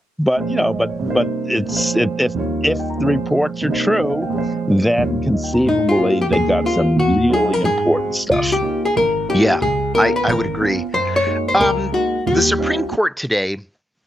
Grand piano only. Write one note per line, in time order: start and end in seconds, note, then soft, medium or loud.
0.36 1.03 A#2 soft
0.36 1.04 F3 soft
0.36 1.04 G#3 soft
0.40 1.05 C#4 soft
0.40 1.05 C5 soft
0.73 0.97 D#5 soft
0.89 1.11 C#5 soft
0.99 1.67 C3 soft
0.99 1.69 G3 soft
1.05 1.70 A#3 soft
1.05 1.72 D#4 soft
1.10 1.73 C5 medium
1.66 2.34 A#2 soft
1.66 2.35 F3 soft
1.71 2.36 G#3 soft
1.71 2.38 C#4 soft
1.76 2.39 C5 medium
2.34 3.01 D#2 soft
2.34 3.01 D#3 soft
2.34 3.02 G3 soft
2.34 3.03 F4 soft
2.39 3.03 C#5 medium
2.68 2.88 D#5 soft
2.79 2.96 G5 soft
2.90 3.07 A#5 soft
2.96 3.64 A#2 soft
2.96 3.65 F3 soft
3.01 3.67 G#3 soft
3.01 3.68 C#4 soft
3.07 3.70 C5 soft
3.61 4.30 C3 soft
3.61 4.31 G3 soft
3.67 4.33 A#3 soft
3.67 4.34 D#4 soft
3.72 4.36 C5 soft
3.99 4.19 D#5 soft
4.10 4.27 F5 soft
4.22 4.39 G5 soft
4.27 4.96 A#2 soft
4.27 4.97 F3 soft
4.33 4.99 G#3 soft
4.33 5.00 C#4 soft
4.38 5.01 C5 medium
4.98 5.64 D#2 soft
4.98 5.65 D#3 soft
4.98 5.65 G3 soft
4.98 5.66 F4 soft
5.03 5.67 C#5 soft
5.33 5.52 D#5 soft
5.44 5.60 G5 soft
5.54 5.71 A#5 soft
5.66 5.94 G#2 medium
5.97 6.20 G#3 soft
5.97 6.20 A#3 soft
5.97 6.20 C4 soft
5.97 6.20 G4 soft
6.31 6.59 D#2 medium
6.63 6.86 G#3 soft
6.63 6.86 A#3 soft
6.63 6.86 C4 soft
6.63 6.86 G4 soft
6.96 7.25 D#2 medium
7.29 7.52 F#3 soft
7.29 7.52 G#3 soft
7.29 7.52 C#4 soft
7.29 7.52 D#4 soft
7.29 7.52 F4 soft
7.63 7.91 G#2 medium
7.96 8.18 G#3 soft
7.96 8.18 C4 soft
7.96 8.18 F#4 soft
8.30 8.58 C#2 medium
8.62 8.84 A#3 soft
8.62 8.84 C#4 soft
8.62 8.85 D#4 soft
8.62 8.85 F4 soft
8.96 9.24 G#1 medium
9.29 9.51 A#3 soft
9.29 9.51 C#4 soft
9.29 9.51 D#4 soft
9.29 9.51 F4 soft
9.61 9.90 C#2 medium
9.95 10.17 B3 soft
9.95 10.17 C#4 soft
9.95 10.17 F4 soft
10.27 10.56 G#1 medium
10.61 10.83 B3 soft
10.61 10.83 C#4 soft
10.61 10.83 F4 soft
10.93 11.22 F#2 medium
11.26 11.49 G#3 soft
11.26 11.49 A#3 soft
11.26 11.49 D#4 soft
11.26 11.49 F#4 soft
11.59 11.88 C#2 medium
11.59 11.88 C#3 medium
11.92 12.15 G#3 soft
11.92 12.15 A#3 soft
11.92 12.15 D#4 soft
11.92 12.15 F#4 soft
12.26 12.54 D#2 medium
12.26 12.55 G3 medium
12.58 12.81 G3 soft
12.58 12.81 C4 soft
12.58 12.81 C#4 soft
12.58 12.81 D#4 soft
12.58 12.81 F4 medium
12.92 12.97 A#1 medium